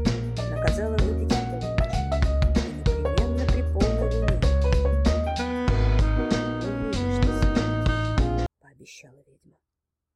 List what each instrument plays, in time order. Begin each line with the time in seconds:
Already playing: upright piano A#4
0.05 upright bass A#1, snare, closed hi-hat, shaker
0.24 shaker
0.36 upright piano D5, closed hi-hat, low conga, shaker
0.56 upright piano D#5, shaker
0.67 upright bass D#2, kick, closed hi-hat, shaker
0.86 shaker
0.99 upright piano F#3 A#3 C#4, kick, closed hi-hat, shaker
1.18 shaker
1.30 upright bass A#1, upright piano F#5, snare, closed hi-hat, shaker
1.50 shaker
1.61 upright piano D#5, closed hi-hat, low conga, shaker
1.78 upright piano E5, kick, shaker
1.90 upright bass C#2, upright piano F5 F#5, closed hi-hat, shaker
2.12 upright piano E5, closed hi-hat, shaker
2.22 upright piano D#5, kick, closed hi-hat, shaker
2.42 kick, high conga, shaker
2.55 upright bass D2, snare, closed hi-hat, shaker
2.74 shaker
2.86 upright piano A#4, kick, closed hi-hat, low conga, shaker
3.05 upright piano C#5, shaker
3.17 upright bass D#2, upright piano G3 C#4 A#4, kick, closed hi-hat, shaker
3.35 snare, shaker
3.48 kick, closed hi-hat, shaker
3.66 shaker
3.80 upright bass A#1, upright piano D#5, snare, closed hi-hat, shaker
3.98 upright piano C#5, shaker
4.11 closed hi-hat, low conga, shaker
4.22 upright piano D#5
4.28 kick, shaker
4.42 upright bass C#2, upright piano C#5, kick, closed hi-hat, shaker
4.61 upright piano B4, closed hi-hat, shaker
4.73 kick, closed hi-hat, shaker
4.85 upright piano C#5
4.93 high conga, shaker
5.05 upright bass D#2, upright piano D#5, snare, closed hi-hat, shaker
5.24 upright piano G5, shaker
5.36 tenor saxophone B3, closed hi-hat, low conga, shaker
5.56 shaker
5.66 upright bass G#1, upright piano B3 D#4 F#4 A#4, kick, crash
5.99 tenor saxophone D#4, kick, closed hi-hat
6.16 upright piano B3 D#4 F#4 A#4
6.30 upright bass A#1, tenor saxophone D#4, snare, closed hi-hat
6.61 tenor saxophone C#4, closed hi-hat
6.80 muted upright bass stroke
6.92 upright bass F#1, tenor saxophone B3, closed hi-hat
7.23 upright piano B3 D#4 F#4 A#4, tenor saxophone D#4, kick, closed hi-hat
7.42 kick, closed hi-hat
7.55 upright bass A1, snare, closed hi-hat
7.86 tenor saxophone D#4, kick, open hi-hat
8.05 closed hi-hat
8.16 upright bass A#1, upright piano C4 D4 F4 G#4, tenor saxophone F4, kick, closed hi-hat
8.37 snare